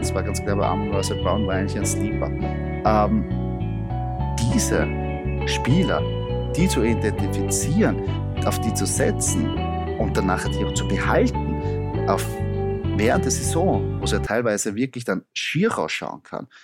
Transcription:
Already playing: B3 D4
0.00 E1 E3 G3 E4 F#4
0.05 D5
0.34 G3
0.48 G1
0.63 F#4 A4
0.92 F#1 D4 B4
1.21 E1 G3
1.52 F#1 F#4
1.58 A4
1.80 G1 G3 D4 E4 F#4 C#5
2.12 C#2 F#4
2.39 D2 F#3 D4 E4 F#4
2.44 C#5
2.73 F#3
2.86 C#2
3.02 E4
3.31 B1 C#4
3.60 A1 F#3
3.90 B1 E4 F#5
4.19 C#2 C#4 A5
4.49 C#2 F#3 D4 E4 C#5
4.78 D2 A3 C#4 D4 F#4
4.82 C#5
5.09 F#3
5.25 C#2
5.38 C#4 A4
5.69 B1 A3 B4
5.99 A1 F#3
6.29 B1 C#4
6.59 C#2 A3 A4
6.88 F#1 C#4
7.15 G1 G2 G3 D4 G4 F#5
7.21 A#4
7.27 B4
7.48 G4
7.62 A1
7.77 D4
8.07 G1 B3 E4
8.37 F#1 D3 F#4
8.66 G1 D4
8.96 A1 B3
9.26 F#1 D4 E4
9.54 E2 E3 G3 E4 F#4
9.58 F#4 C#5
9.65 D5
9.87 G3 G4
10.00 D2
10.15 F#4 A4
10.45 C#2 D4 B4
10.76 B1 G3
11.05 C#2 F#4
11.34 D2 D4 A4
11.64 G1 F#4
11.92 A1 A2 A3 E4 G4
11.98 C#5
12.23 G3 G4
12.40 G1
12.54 G4
12.84 F#1 C#4 E4
13.14 E1 E3 G4
13.43 F#1 G4
13.73 G1 C#4
14.02 C#2 G4

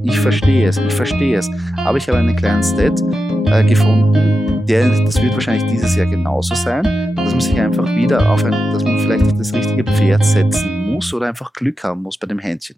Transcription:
Already playing: G#2
0.08 D#3 G#3 D4 D#4
0.42 G2 D#3 G#3 C4
0.76 D#3 C4 D4 G#4
1.11 F2 D#4
1.78 F4
2.12 F2 D#4
2.45 D#3 G#3 C4 F4
2.80 F3
3.13 D4
3.29 D#3 G#3 C4
3.47 G#2 D#4
3.63 D#3 G#3 C4
3.80 F4
4.15 D#4
4.48 G#2
4.81 D#3 G#3 C4 D#4
5.14 G#2 D#3 G#3 C4
5.48 D#3 G#3 C4
5.82 F2 D#4
6.51 F4
6.84 F2 D#4
7.17 D#3 G#3 C4 F4
7.51 F3
7.86 D4
8.02 D#3 G#3 C4
8.19 G#2 D#4
8.36 D#3 G#3 C4
8.52 F4
8.86 D#4
9.20 G#2
9.53 D#3 G#3 C4 D#4
9.87 G#2 D#3 G#3 C4
10.20 D#3 G#3 C4
10.54 F2 D#4

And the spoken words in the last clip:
Ich verstehe es, ich verstehe es. Aber ich habe einen kleinen Stat äh, gefunden, der, das wird wahrscheinlich dieses Jahr genauso sein, dass man sich einfach wieder auf ein, dass man vielleicht auf das richtige Pferd setzen muss oder einfach Glück haben muss bei dem Händchen.